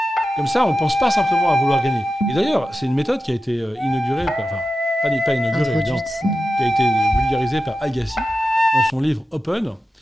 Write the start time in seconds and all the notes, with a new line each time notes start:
Already playing: A5
0.17 taiko rim
0.24 G5
2.21 taiko high
3.76 G5
4.26 E5, taiko rim
6.22 G5, taiko high
8.10 A5
8.17 taiko rim